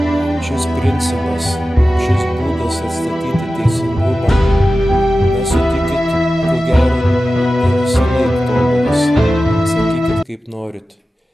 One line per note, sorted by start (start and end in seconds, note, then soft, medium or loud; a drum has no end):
0.00 4.04 E2 medium
0.00 3.80 G3 medium
0.00 0.36 D4 loud
0.00 0.22 G4 medium
0.00 3.80 B4 medium
0.00 0.21 E5 medium
0.00 0.22 B5 medium
0.20 0.52 B4 medium
0.20 0.52 G5 medium
0.20 0.53 G5 medium
0.37 0.52 C4 medium
0.51 1.77 B3 medium
0.51 0.81 G4 medium
0.51 0.80 E5 medium
0.51 0.81 B5 medium
0.83 1.14 B4 medium
0.83 1.14 G5 medium
0.83 1.15 G5 soft
0.83 taiko low soft
1.12 1.46 G4 medium
1.12 1.45 E5 medium
1.12 1.47 B5 medium
1.44 1.77 B4 soft
1.44 1.76 G5 soft
1.44 1.78 G5 soft
1.44 taiko low soft
1.75 2.06 G3 medium
1.75 2.40 F#4 medium
1.75 2.05 E5 medium
1.75 2.07 B5 medium
1.75 taiko medium
2.06 2.40 B4 soft
2.06 2.39 G5 soft
2.06 2.41 G5 soft
2.06 taiko low medium
2.40 3.97 E4 medium
2.40 2.71 G4 medium
2.40 2.71 E5 medium
2.40 2.72 B5 soft
2.71 3.03 B4 soft
2.71 3.03 G5 soft
3.03 3.32 G4 soft
3.03 3.33 E5 soft
3.03 3.32 B5 soft
3.34 3.66 B4 soft
3.34 3.65 G5 soft
3.34 taiko mid medium
3.65 3.97 G4 soft
3.65 3.95 E5 soft
3.65 3.97 B5 soft
3.65 taiko low-mid medium
3.96 4.26 E3 medium
3.96 4.26 E4 medium
3.96 4.28 B4 medium
3.96 4.26 E5 medium
3.96 4.25 G5 medium
3.96 4.28 G5 soft
3.96 taiko low medium
4.26 5.16 E2 loud
4.26 4.36 E2 medium
4.26 5.50 G3 medium
4.26 4.57 B3 medium
4.26 5.50 G4 loud
4.26 4.57 B4 medium
4.26 9.12 E5 medium
4.26 5.50 G5 medium
4.26 5.51 G5 medium
4.26 concert bass drum medium
4.26 taiko medium
4.26 crash medium
4.26 impact medium
4.59 4.67 E2 medium
4.59 4.69 B3 soft
4.59 4.69 G4 medium
4.59 taiko low medium
4.90 4.98 E2 medium
4.90 4.98 B3 medium
4.90 4.99 E4 medium
5.20 5.29 E2 medium
5.20 5.29 B3 soft
5.20 5.29 G4 medium
5.20 taiko low medium
5.50 5.58 E2 medium
5.50 6.73 E3 medium
5.50 5.79 B3 medium
5.50 6.73 E4 loud
5.50 5.79 B4 medium
5.50 6.72 E5 medium
5.50 6.73 E5 medium
5.50 6.73 E5 loud
5.50 taiko medium
5.82 5.90 E2 medium
5.82 5.91 B3 medium
5.82 5.91 G4 medium
6.11 6.19 E2 medium
6.11 6.21 B3 medium
6.11 6.21 E4 medium
6.42 6.50 E2 medium
6.42 6.51 B3 medium
6.42 6.51 G4 medium
6.73 6.81 E2 medium
6.73 7.95 B2 medium
6.73 7.93 B3 loud
6.73 7.02 B3 medium
6.73 7.92 B4 medium
6.73 7.95 B4 medium
6.73 7.93 B4 medium
6.73 7.02 B4 medium
6.73 taiko loud
7.03 7.11 E2 medium
7.03 7.13 B3 medium
7.03 7.13 G4 medium
7.03 taiko low medium
7.35 7.43 E2 medium
7.35 7.44 B3 medium
7.35 7.43 E4 medium
7.64 7.73 E2 medium
7.64 7.73 B3 medium
7.64 7.72 G4 medium
7.64 taiko low medium
7.94 8.04 E2 medium
7.94 8.25 C3 medium
7.94 8.23 G3 medium
7.94 8.25 C4 loud
7.94 8.23 G4 medium
7.94 8.25 C5 medium
7.94 taiko medium
8.24 8.34 E2 medium
8.24 8.85 B2 medium
8.24 8.33 B3 medium
8.24 8.86 B3 loud
8.24 8.33 G4 medium
8.24 8.85 B4 medium
8.24 8.86 B4 medium
8.24 8.87 B4 medium
8.55 8.64 E2 medium
8.55 8.63 B3 medium
8.55 8.63 E4 medium
8.84 8.95 E2 medium
8.84 9.16 D3 medium
8.84 8.94 B3 medium
8.84 9.17 D4 loud
8.84 8.93 G4 medium
8.84 9.15 D5 medium
8.84 9.16 D5 loud
8.84 9.16 D5 medium
9.14 9.25 A1 medium
9.14 10.23 E3 medium
9.14 9.44 A3 loud
9.14 10.23 E4 loud
9.14 9.45 C5 loud
9.14 10.10 E5 loud
9.14 10.23 E5 medium
9.14 taiko loud
9.47 9.56 A1 medium
9.47 9.55 A3 medium
9.47 9.55 A4 medium
9.47 taiko low medium
9.78 9.86 A1 medium
9.78 9.86 A3 medium
9.78 9.86 E4 medium
10.08 10.16 A1 medium
10.08 10.17 A3 medium
10.08 10.17 A4 medium
10.08 taiko low medium